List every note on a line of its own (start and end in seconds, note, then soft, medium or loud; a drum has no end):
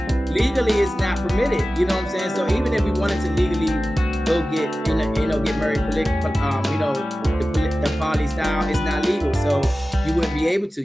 0.00 0.10 D3 medium
0.00 0.71 C4 medium
0.00 0.16 F4 medium
0.00 0.16 A4 soft
0.07 0.34 C2 loud
0.07 2.43 G3 medium
0.07 2.43 C4 medium
0.07 1.56 E4 medium
0.07 kick medium
0.07 closed hi-hat medium
0.12 1.57 B4 medium
0.27 closed hi-hat soft
0.38 0.87 C2 medium
0.38 0.99 G3 medium
0.38 kick medium
0.38 closed hi-hat medium
0.55 closed hi-hat soft
0.69 1.29 B3 medium
0.69 snare loud
0.69 closed hi-hat medium
0.86 closed hi-hat soft
0.99 1.23 B1 medium
0.99 2.19 G3 medium
0.99 kick medium
0.99 closed hi-hat medium
1.16 closed hi-hat medium
1.29 1.53 G1 medium
1.29 1.89 B3 medium
1.29 kick medium
1.29 closed hi-hat medium
1.46 closed hi-hat soft
1.59 2.06 B1 medium
1.59 2.55 E4 medium
1.59 kick medium
1.59 closed hi-hat medium
1.76 closed hi-hat soft
1.90 2.55 B3 medium
1.90 snare loud
1.90 closed hi-hat medium
2.05 2.18 D5 medium
2.18 2.55 G3 medium
2.18 2.34 G4 medium
2.18 2.34 E5 medium
2.18 closed hi-hat medium
2.34 2.47 D4 medium
2.34 2.63 B4 medium
2.34 closed hi-hat soft
2.47 2.72 D2 loud
2.47 4.86 D3 medium
2.47 4.52 A3 medium
2.47 4.53 D4 medium
2.47 4.53 F#4 medium
2.47 kick loud
2.47 closed hi-hat medium
2.52 4.54 C5 medium
2.66 closed hi-hat soft
2.78 3.39 D2 loud
2.78 3.37 A3 medium
2.78 kick medium
2.78 closed hi-hat medium
2.95 closed hi-hat soft
3.07 3.67 C4 medium
3.07 snare loud
3.07 closed hi-hat medium
3.25 closed hi-hat soft
3.37 3.61 C2 medium
3.37 4.57 A3 medium
3.37 kick medium
3.37 closed hi-hat medium
3.54 closed hi-hat medium
3.67 3.91 A1 medium
3.67 4.26 C4 medium
3.67 closed hi-hat medium
3.84 closed hi-hat soft
3.97 4.45 C2 medium
3.97 4.93 F#4 medium
3.97 kick medium
3.97 closed hi-hat medium
4.13 closed hi-hat soft
4.26 4.93 C4 medium
4.26 snare loud
4.26 closed hi-hat medium
4.56 4.83 A3 medium
4.56 5.17 A3 medium
4.56 4.86 D4 soft
4.56 4.87 F#4 soft
4.56 4.87 B4 medium
4.56 closed hi-hat medium
4.73 closed hi-hat soft
4.84 5.10 A1 loud
4.84 7.25 A2 medium
4.84 7.20 A3 medium
4.84 7.21 E4 medium
4.84 7.22 G4 medium
4.84 kick medium
4.84 closed hi-hat medium
4.89 7.22 C#5 medium
5.03 closed hi-hat soft
5.15 5.64 A1 medium
5.15 5.76 G3 medium
5.15 kick medium
5.15 closed hi-hat medium
5.32 closed hi-hat soft
5.46 6.05 C#4 medium
5.46 snare loud
5.46 closed hi-hat medium
5.62 closed hi-hat soft
5.75 6.00 G1 medium
5.75 6.95 G3 medium
5.75 kick medium
5.75 closed hi-hat medium
5.92 closed hi-hat medium
6.05 6.30 E2 medium
6.05 6.66 C#4 medium
6.05 kick medium
6.05 closed hi-hat medium
6.22 closed hi-hat soft
6.35 6.83 G2 medium
6.35 7.32 E4 medium
6.35 kick medium
6.35 closed hi-hat medium
6.51 closed hi-hat soft
6.64 7.32 C#4 medium
6.64 snare loud
6.64 closed hi-hat medium
6.95 7.32 G3 medium
6.95 closed hi-hat medium
7.11 closed hi-hat soft
7.22 7.49 D2 loud
7.22 8.40 A3 medium
7.22 8.41 D4 medium
7.22 8.42 F4 medium
7.22 kick medium
7.22 closed hi-hat medium
7.26 8.51 D3 medium
7.26 7.33 B4 medium
7.33 8.46 C5 medium
7.42 closed hi-hat soft
7.54 8.03 D2 loud
7.54 8.14 C4 medium
7.54 kick medium
7.54 closed hi-hat medium
7.71 closed hi-hat soft
7.86 8.51 F4 medium
7.86 snare loud
7.86 closed hi-hat medium
8.02 closed hi-hat soft
8.14 8.38 C2 medium
8.14 8.51 C4 medium
8.14 kick medium
8.14 closed hi-hat medium
8.31 closed hi-hat medium
8.41 8.69 G1 medium
8.41 9.60 G3 medium
8.41 9.93 G3 medium
8.41 9.61 D4 medium
8.41 8.74 F4 medium
8.41 closed hi-hat medium
8.47 8.75 B4 medium
8.61 snare soft
8.74 8.98 B1 medium
8.74 10.51 B4 medium
8.74 kick medium
8.74 closed hi-hat medium
8.91 9.20 F4 soft
8.91 9.19 D5 medium
8.91 closed hi-hat soft
9.03 9.11 D2 soft
9.03 9.70 F4 medium
9.03 snare loud
9.03 closed hi-hat medium
9.20 9.31 D2 medium
9.20 9.34 G4 medium
9.20 9.34 E5 medium
9.20 closed hi-hat soft
9.33 9.57 G2 loud
9.33 9.71 D4 medium
9.33 9.50 A4 medium
9.33 9.50 F5 medium
9.33 kick medium
9.33 closed hi-hat medium
9.50 9.80 B4 medium
9.50 9.80 G5 medium
9.50 closed hi-hat soft
9.63 9.87 C2 loud
9.63 kick loud
9.63 closed hi-hat medium
9.63 crash medium
9.80 closed hi-hat soft
9.92 10.41 C2 medium
9.92 10.51 G3 medium
9.92 kick medium
9.92 closed hi-hat medium
10.09 closed hi-hat soft
10.23 10.51 B3 medium
10.23 snare loud
10.23 closed hi-hat medium
10.39 closed hi-hat soft